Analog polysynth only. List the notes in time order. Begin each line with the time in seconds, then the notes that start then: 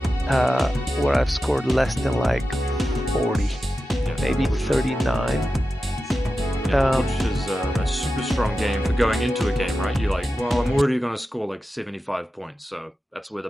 Already playing: B3 C#4 F#4 G#4
0.19 B3 C#4 F#4 G#4
0.47 B3 C#4 F#4 B4
0.87 B3 C#4 F#4 G#4
1.97 B3 C#4 F#4 G#4
2.51 B3 C#4 F#4 G#4
4.17 A3 C#4 E4 G#4
4.60 A3 C#4 E4 G#4
4.87 A3 C#4 E4 A4
5.27 A3 C#4 E4 F#4
6.37 A3 C#4 E4 G#4
6.92 A3 C#4 E4 A4
7.47 B3 C#4 F#4 G#4
8.57 B3 C#4 F#4 G#4
9.00 B3 C#4 F#4 G#4
9.28 B3 C#4 F#4 B4
9.67 B3 C#4 F#4 G#4
10.78 B3 C#4 F#4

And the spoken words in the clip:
uh, where I've scored less than like 40, yeah, maybe 39. Nice. Yeah, um, which is a, a, super strong game for going into a game, right? You're like, well, I'm already going to score like 75 points, so that's where the